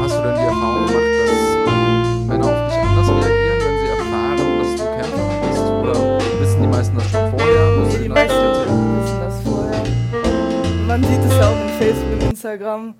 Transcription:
Already playing: upright bass A#1, tenor saxophone F4
0.10 tenor saxophone D4, closed hi-hat
0.35 tenor saxophone E4, open hi-hat
0.48 upright bass D2, tenor saxophone F4, open hi-hat
0.73 upright piano F3 A#3 E4 A4 C5
0.87 tenor saxophone A#4, closed hi-hat
1.13 open hi-hat
1.26 upright piano E3 A#3 D4 G4 A4, tenor saxophone A4, closed hi-hat
1.52 muted upright bass stroke
1.65 upright bass A#1, upright piano E3 A3 D4 G4 A#4, tenor saxophone F4, open hi-hat
2.04 open hi-hat
2.28 upright piano C3 F3 A#3 E4 G4
2.43 tenor saxophone D4, closed hi-hat
2.69 tenor saxophone E4, open hi-hat
2.82 upright bass G1, tenor saxophone F4, open hi-hat
3.07 upright piano D3 G3 C4 F4 A4
3.21 tenor saxophone A#4, closed hi-hat
3.60 tenor saxophone A4, closed hi-hat
3.85 open hi-hat
3.98 upright bass D2, tenor saxophone F4, open hi-hat
4.37 upright piano D3 G3 C4 F4 A4, closed hi-hat
4.63 open hi-hat
4.76 tenor saxophone A3, closed hi-hat
5.02 tenor saxophone A#3, snare, open hi-hat
5.12 upright bass G1, tenor saxophone C#4, open hi-hat
5.18 tenor saxophone D4
5.29 snare
5.42 upright piano D3 G3 C4 F4 A4, snare
5.55 tenor saxophone A3, closed hi-hat
5.82 tenor saxophone A#3
5.94 upright piano D3 G3 C4 F4 A4, tenor saxophone C4, closed hi-hat
6.19 tenor saxophone A#3, snare, ride
6.33 upright bass G1
6.59 upright piano D3 G3 C4 F4 A4
6.72 closed hi-hat
6.98 snare
7.12 tenor saxophone A3, closed hi-hat
7.37 tenor saxophone A#3, snare
7.50 upright bass G1, open hi-hat
7.76 upright piano D3 G3 C4 F4 A4
7.90 closed hi-hat
8.16 tenor saxophone D4
8.28 upright piano E3 D4 G4 A4 A#4, tenor saxophone C4, closed hi-hat
8.54 muted upright bass stroke, open hi-hat
8.64 upright bass A#1, upright piano E3 A3 D4, tenor saxophone F#3, open hi-hat
8.68 tenor saxophone G3, upright piano G4 A#4
9.06 closed hi-hat
9.45 upright piano D3 G3 C4 F4 A4, open hi-hat
9.58 upright bass C2
9.71 upright bass A1, snare
9.85 upright bass A#1, ride
10.11 tenor saxophone A#3, muted upright bass stroke
10.23 upright bass D2, upright piano F3 A#3 E4 A4 C5, hi-hat pedal, ride
10.28 tenor saxophone C4
10.50 ride
10.63 upright bass F2, hi-hat pedal, ride
10.89 ride
11.02 upright bass G2, upright piano D3 G3 C4 F4 A4, ride
11.29 tenor saxophone C4, snare
11.41 upright bass D2, hi-hat pedal, ride
11.45 tenor saxophone D4
11.68 ride
11.80 upright bass C2, upright piano D3 G3 C4 F4 A4, ride
12.19 upright bass A#1, upright piano D3 G3 C4 F4 A4, ride

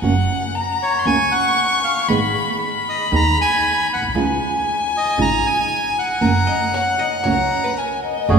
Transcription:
0.02 upright bass F#1, nylon-string guitar C#3 F#3 A#3 C#4 F#4, violin F#5
0.55 violin A#5
0.83 bandoneon C#5
0.99 violin C6
1.05 upright bass C#2, nylon-string guitar C#3 F#3 A#3 C#4 F#4, bandoneon G#5, violin C#6
1.31 bandoneon F#5
1.84 bandoneon F5
2.08 upright bass G#1, nylon-string guitar D#3 G#3 B3 D#4 G#4, violin B5
2.60 violin B5
2.89 bandoneon D#5
3.12 upright bass D#2, nylon-string guitar D#3 G#3 B3 D#4 G#4
3.16 bandoneon A#5
3.41 bandoneon G#5
3.93 upright bass A#1, bandoneon F#5
4.02 upright bass B1
4.08 upright bass C2
4.15 upright bass C#2, nylon-string guitar C#3 F3 G#3 D#4 F4, violin G#5
4.97 bandoneon D#5
5.17 upright bass G#1, nylon-string guitar C#3 F3 G#3 D#4 F4
5.21 bandoneon A#5
5.46 bandoneon G#5
5.99 bandoneon F#5
6.21 upright bass F#1, nylon-string guitar C#3 F#3 A#3 C#4 F#4, violin A#5
6.47 hollow-body jazz guitar D#5
6.74 hollow-body jazz guitar C#5, violin F#5
6.99 hollow-body jazz guitar D#5
7.24 upright bass C#2, nylon-string guitar C#3 F#3 A#3 C#4 F#4, hollow-body jazz guitar C#5, violin A#5
7.64 hollow-body jazz guitar B4
7.77 hollow-body jazz guitar A#4, violin G#5
8.03 violin D#5
8.29 upright bass F#1, nylon-string guitar C#3 F#3 A3 C#4 G#4, bandoneon A3 F#4 G#4, violin D5

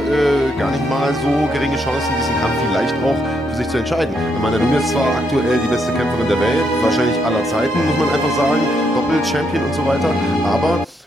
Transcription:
Already playing: double bass section C#2, grand piano C#2 A#3 E4 A#4, viola section C#4, french horn section C#4 E4, cello section E4, violin section E5, flute E5, trumpet section A#5
0.12 bassoon A#3, viola section E4, cello section F#4, grand piano A#4, clarinet E5, violin section F#5, flute F#5, oboe A#5
0.35 grand piano E4, viola section A#4
0.57 grand piano D#2, double bass section D#2, viola section A#3 C#4, french horn section C#4, bassoon C#4, cello section G4, clarinet D#5, violin section D#5 G5, oboe G5, trumpet section G5, flute G5
0.80 viola section C#4, grand piano G4
1.02 grand piano C#4, bassoon C#4, viola section D#4, clarinet D#5, oboe G5
1.25 grand piano D#4, viola section G4
1.46 grand piano C#4, bassoon C#4, french horn section D#4, viola section D#4, cello section A#4, clarinet D#5, oboe G5, violin section A#5, flute A#5
1.70 viola section C#4, grand piano D#4
1.92 viola section A#3, bassoon C#4, grand piano C#5, clarinet D#5, oboe G5
2.13 viola section C#4, grand piano G4
2.35 grand piano A#2, bassoon C#4, viola section D#4, clarinet D#5, oboe G5
2.57 grand piano G4, viola section G4
2.80 grand piano C#4, bassoon C#4, viola section D#4, clarinet D#5, oboe G5
3.01 viola section C#4, grand piano D#4
3.24 viola section A#3, grand piano C#4, bassoon C#4, clarinet D#5, oboe G5
3.46 viola section C#4, grand piano D#4
3.68 bassoon C#4, viola section D#4, grand piano C#5, clarinet D#5, oboe G5
3.91 viola section G4, grand piano G4
4.12 double bass section E2, grand piano E2, french horn section B3 D#4, viola section B3 G#4, bassoon B3, cello section G#4, violin section D#5 G#5, clarinet D#5, flute G#5, trumpet section G#5, oboe G#5
4.37 grand piano G#4
4.57 bassoon B3, grand piano B3, clarinet D#5, oboe G#5
4.83 grand piano D#4
5.04 bassoon B3, grand piano B3, clarinet D#5, oboe G#5
5.27 grand piano D#4
5.48 bassoon B3, grand piano B4, cello section D#5, clarinet D#5, oboe G#5, violin section D#6, flute D#6
5.74 grand piano G#4
5.93 grand piano B2, viola section B3 G#4, bassoon B3, french horn section B3 D#4, cello section B4, violin section D#5 B5, clarinet D#5, trumpet section G#5, oboe G#5, flute B5
6.16 grand piano G#4
6.38 grand piano B3, bassoon B3, clarinet D#5, oboe G#5
6.61 grand piano D#4
6.84 grand piano B3, bassoon B3, clarinet D#5, oboe G#5
7.06 grand piano D#4
7.28 bassoon B3, grand piano B4, cello section C5, clarinet D#5, oboe G#5, violin section C6, flute C6
7.50 grand piano G#4
7.74 double bass section F2, grand piano F2, viola section A#3 G#4, bassoon A#3, french horn section A#3 D4, violin section D5, clarinet D5, trumpet section G#5, oboe G#5
7.96 grand piano G#4
8.19 grand piano A#3, bassoon A#3, clarinet D5, oboe G#5
8.41 grand piano D4
8.64 bassoon A#3, grand piano A#3, oboe G#5
8.69 clarinet D5
8.85 grand piano D4
9.09 bassoon A#3, cello section A#4, grand piano A#4, clarinet D5, oboe G#5, violin section A#5, flute A#5
9.31 grand piano G#4
9.54 grand piano F3, viola section A#3 G#4, french horn section A#3 D4, bassoon A#3, cello section G#4, violin section D5 G#5, trumpet section G#5, flute G#5, oboe G#5
9.59 clarinet D5
9.78 grand piano G#4
9.99 grand piano A#3, bassoon A#3, oboe G#5
10.03 clarinet D5
10.21 grand piano D4
10.42 grand piano A#3, bassoon A#3, oboe G#5
10.47 clarinet D5
10.65 grand piano D4, cello section F4, violin section F5, flute F5

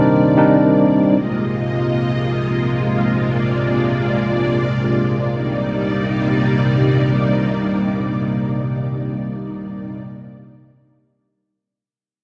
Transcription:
Already playing: string machine C3 D#3 G3 A#3 D5, tine electric piano G3 C4 D4 D#4 A#4 C5
0.37 tine electric piano G3 C4 D4 D#4 A#4
1.16 string machine C3 G#3 A#3 F4 D#5
3.24 string machine D5
5.33 string machine C3 G3 A#3 D#4 D5

